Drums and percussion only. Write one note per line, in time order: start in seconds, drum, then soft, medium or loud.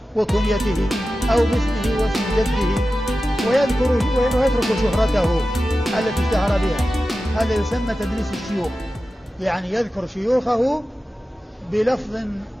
0.29 kick loud
0.29 closed hi-hat medium
0.45 closed hi-hat soft
0.60 closed hi-hat medium
0.75 closed hi-hat medium
0.91 snare loud
0.91 closed hi-hat medium
1.07 closed hi-hat soft
1.22 closed hi-hat medium
1.38 closed hi-hat medium
1.53 kick loud
1.53 closed hi-hat medium
1.68 closed hi-hat soft
1.84 kick medium
1.84 closed hi-hat medium
1.99 closed hi-hat medium
2.15 snare loud
2.15 closed hi-hat medium
2.30 closed hi-hat soft
2.46 closed hi-hat medium
2.61 closed hi-hat soft
2.77 kick loud
2.77 closed hi-hat medium
2.92 closed hi-hat soft
3.08 closed hi-hat medium
3.23 closed hi-hat medium
3.39 snare loud
3.39 closed hi-hat medium
3.54 closed hi-hat soft
3.69 closed hi-hat medium
3.85 closed hi-hat medium
4.00 kick loud
4.00 closed hi-hat medium
4.16 closed hi-hat soft
4.31 kick medium
4.31 closed hi-hat medium
4.47 closed hi-hat medium
4.62 snare loud
4.62 closed hi-hat medium
4.78 closed hi-hat soft
4.93 kick loud
4.93 closed hi-hat medium
5.09 closed hi-hat medium
5.24 kick loud
5.24 closed hi-hat medium
5.40 closed hi-hat soft
5.55 closed hi-hat medium
5.71 closed hi-hat soft
5.86 snare loud
5.86 closed hi-hat medium
6.01 closed hi-hat soft
6.17 closed hi-hat medium
6.32 closed hi-hat medium
6.48 kick loud
6.48 closed hi-hat medium
6.63 closed hi-hat soft
6.79 kick medium
6.79 closed hi-hat medium
6.94 closed hi-hat medium
7.10 snare loud
7.10 closed hi-hat medium
7.25 closed hi-hat soft
7.41 closed hi-hat medium
7.56 closed hi-hat soft
7.71 kick loud
7.71 closed hi-hat soft
7.87 closed hi-hat soft
8.02 closed hi-hat medium
8.18 closed hi-hat soft
8.33 snare loud
8.33 closed hi-hat medium
8.49 closed hi-hat soft
8.64 closed hi-hat medium
8.80 closed hi-hat soft
8.95 kick loud
8.95 closed hi-hat soft
9.11 closed hi-hat soft
9.26 kick medium
9.26 closed hi-hat medium
9.42 closed hi-hat medium
9.57 snare loud
9.57 closed hi-hat soft
9.73 closed hi-hat soft
9.88 kick loud
9.88 closed hi-hat medium
10.04 closed hi-hat soft